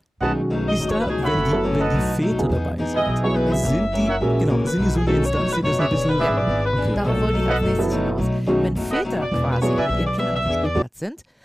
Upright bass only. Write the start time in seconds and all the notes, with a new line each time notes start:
0.21 B1
0.78 F#1
1.06 C#2
1.34 F#1
1.91 B1
2.49 E2
3.06 B1
3.63 F#1
4.20 A#1
4.66 muted upright bass stroke
4.77 B1
5.34 F#1
5.62 F1
5.91 E1
6.28 G#1
6.38 B1
6.47 G#1
6.86 B1
6.95 C2
7.05 B1
7.61 F#1
8.18 B1
8.75 F#1
9.31 E1
9.77 muted upright bass stroke
9.89 B1
10.45 E2